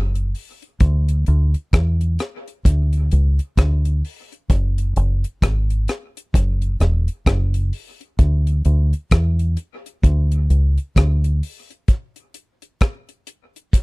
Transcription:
Already playing: F#1
0.15 closed hi-hat
0.35 open hi-hat
0.62 closed hi-hat
0.80 D2, kick, closed hi-hat
1.08 closed hi-hat
1.26 D2, closed hi-hat
1.54 closed hi-hat
1.73 E2, kick, cross-stick, closed hi-hat
2.01 closed hi-hat
2.19 cross-stick, closed hi-hat
2.48 closed hi-hat
2.65 D2, kick, closed hi-hat
2.93 closed hi-hat
3.11 C#2, closed hi-hat
3.39 closed hi-hat
3.57 D2, kick, cross-stick, closed hi-hat
3.85 closed hi-hat
4.05 open hi-hat
4.32 closed hi-hat
4.50 F#1, kick, closed hi-hat
4.78 closed hi-hat
4.96 F#1, closed hi-hat
5.24 closed hi-hat
5.42 G#1, kick, cross-stick, closed hi-hat
5.70 closed hi-hat
5.88 cross-stick, closed hi-hat
6.17 closed hi-hat
6.34 F#1, kick, closed hi-hat
6.62 closed hi-hat
6.80 E1, cross-stick, closed hi-hat
7.08 closed hi-hat
7.26 F#1, kick, cross-stick, closed hi-hat
7.54 closed hi-hat
7.73 open hi-hat
8.01 closed hi-hat
8.19 D2, kick, closed hi-hat
8.47 closed hi-hat
8.65 D2, closed hi-hat
8.93 closed hi-hat
9.11 E2, kick, cross-stick, closed hi-hat
9.39 closed hi-hat
9.57 closed hi-hat
9.86 closed hi-hat
10.03 D2, kick, closed hi-hat
10.32 closed hi-hat
10.50 C#2, closed hi-hat
10.78 closed hi-hat
10.96 D2, kick, cross-stick, closed hi-hat
11.24 closed hi-hat
11.43 open hi-hat
11.71 closed hi-hat
11.88 kick, closed hi-hat
12.16 closed hi-hat
12.34 closed hi-hat
12.62 closed hi-hat
12.81 kick, cross-stick, closed hi-hat
13.09 closed hi-hat
13.27 closed hi-hat
13.56 closed hi-hat
13.73 kick, closed hi-hat

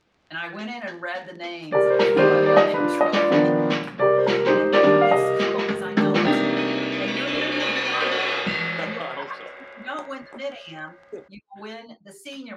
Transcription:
0.58 closed hi-hat
0.87 closed hi-hat
1.15 closed hi-hat
1.43 closed hi-hat
1.71 C2 G4 A#4 D5, brush sweep, kick
1.90 C5
1.99 A#4, snare, hi-hat pedal
2.16 D#3 G3 A#3 C5 D5, kick, ride
2.21 D#4 G4
2.28 G1, brush sweep
2.46 D5
2.56 D#5, snare, hi-hat pedal
2.73 F#1 B4
2.77 D4 F4
2.84 G1, brush sweep, kick
3.01 D#5
3.12 D5, snare, hi-hat pedal
3.17 F4 B4
3.30 D#3 F3 B3 D4, snare
3.41 B1, brush sweep, kick
3.70 snare, hi-hat pedal
3.98 C2 G4 A#4 D5, brush sweep, kick
4.18 C5
4.26 A#4, snare, hi-hat pedal
4.45 D#4 G4 C5, snare
4.55 G1, brush sweep, kick
4.72 G4 A#4 D5, snare, ride
4.83 D#3 G3 A#3 D4, hi-hat pedal
5.01 F5
5.11 C2 G4 A#4 D#5, brush sweep, kick
5.39 A#1, snare, hi-hat pedal
5.58 snare
5.68 G1, high tom
5.96 B1 D#3 G3 A#3 D4, hi-hat pedal, high tom
6.14 snare
6.24 C2 C3 A#3 D4 D#4 G5, kick, crash
6.43 crash
6.49 ride
6.56 crash
6.67 ride
6.75 crash
6.82 ride
6.92 crash
7.01 ride
7.08 crash
7.16 ride
7.27 crash
7.34 ride
7.41 crash
7.51 ride
7.59 crash
7.66 ride
7.76 crash
7.85 ride
7.92 crash
8.00 ride
8.11 crash
8.18 ride
8.26 crash
8.46 kick, crash

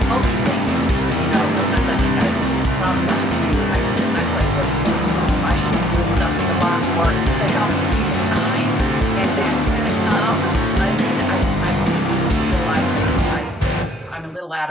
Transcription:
Already playing: D#4 E4 G4 A#4
0.01 G2 C3 G3, kick, ride
0.23 A#2 C3 G3, kick, ride
0.45 G2 C3 A3, snare, ride
0.67 E2 C3 A3, ride
0.89 C2 C3 G3, kick, ride
1.11 E2 C3 G3, ride
1.32 G2 C3 A3, snare, ride
1.54 C3 A3, ride
1.77 A#2 C3 G3, kick, ride
1.99 G2 C3 G3, kick, ride
2.21 E2 C3 A3, snare, ride
2.34 snare
2.42 C2 C3 A3, ride
2.64 C2 C3 G3 D#4 E4 G4 A#4, kick, ride
2.86 E2 C3 G3, ride
3.08 G2 C3 A3, snare, ride
3.30 E2 C3 A3, ride
3.53 G2 C3 G3, kick, ride
3.75 A#2 C3 G3, kick, ride
3.95 G2 C3 A3, snare, ride
4.09 snare
4.18 E2 C3 A3, ride
4.40 G1 G2 D3 B3 D4 F4 A#4, kick, ride
4.62 B1 G2 D3, ride
4.84 D2 G2 E3, snare, ride
5.06 G2 E3, ride
5.28 F2 G2 D3, kick, ride
5.51 D2 G2 D3, kick, ride
5.72 B1 G2 E3, snare, ride
5.95 G1 G2 E3, kick, ride
6.14 D2 D3 A3 C4 F4 F#4 A4, kick, ride
6.39 F#2 D3 A3, ride
6.60 A2 D3 B3, snare, ride
6.82 F#2 D3 B3, ride
7.04 A2 D3 A3, kick, ride
7.26 C3 D3 A3, kick, ride
7.48 A2 D3 B3, snare, ride
7.61 snare
7.69 F#2 D3 B3, ride
7.92 D2 D3 A3, kick, ride
8.13 F#2 D3 A3, ride
8.36 A2 D3 B3, snare, ride
8.58 D3 B3, ride
8.80 C3 D3 A3, kick, ride
9.01 A2 D3 A3, kick, ride
9.23 F#2 D3 B3, snare, ride
9.36 snare
9.45 D2 D3 B3, ride
9.66 D2 D3 A3 A#3 C#4 F#4 G4, kick, ride
9.83 A3 C4 F4 F#4
9.88 F#2 D3 A3, ride
10.10 A2 D3 B3, snare, ride
10.32 F#2 D3 B3, ride
10.54 A2 D3 A3, kick, ride
10.76 C3 D3 A3, kick, ride
10.98 A2 D3 B3, snare, ride
11.11 snare
11.20 F#2 D3 B3, ride
11.42 G1 G2 D3 C4 D#4 F#4 B4, kick, ride
11.56 B3 D4 F4 A#4
11.64 B1 G2 D3, ride
11.86 C2 G2 E3, snare, ride
12.08 G2 E3, ride
12.30 D2 D3 A3 C4 F4 F#4 A4, kick, ride
12.52 A2 D3 A3, kick, ride
12.74 F#2 D3 B3, snare
12.96 A1 D3 B3, mid tom
13.08 floor tom
13.17 G1 G2 D3 F3 B3 D4 F4 G4 A#4, kick, snare
13.61 G1 G2 D3 F3 B3 D4 G4, kick, crash

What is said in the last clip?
Hopefully, you know, sometimes I think I probably like you do, I, I play way too much golf. I should be doing something a lot more to help humankind. And that's going to come. I mean, I, I do feel like there's, I, there's a, I'm a little out